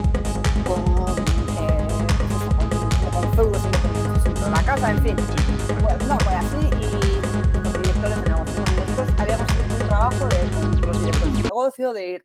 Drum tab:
HH |xxoxxxoxxxoxxxox|xxo-xxoxxxoxxxox|xxoxxxoxxxoxxxox|xxoxxxoxxxoxxxox|
CP |----x-------x---|----x----x--x---|----x-------x---|----x----x--x---|
SD |-r--r-r--r-r--r-|r--r-r--r-r--r-r|--r-r--r-r--r-r-|r-r--r-r--r-r---|
T1 |----------------|----------------|----------------|----------------|
BD |o---o---o---o---|o---o---o---o---|o---o---o---o---|o---o---o---o---|

HH |xxoxxxoxxxoxxxox|xxoxxxoxxxoxxxox|xxoxxxoxxxoxxxox|
CP |----x-------x---|----x----x--x---|----x-------x---|
SD |-r--r-r--r-r--r-|r--r-r--r-r--r-r|--r-r----r--o--o|
T1 |----------------|----------------|-------------o--|
BD |o---o---o---o---|o---o---o---o---|o---o---o---o---|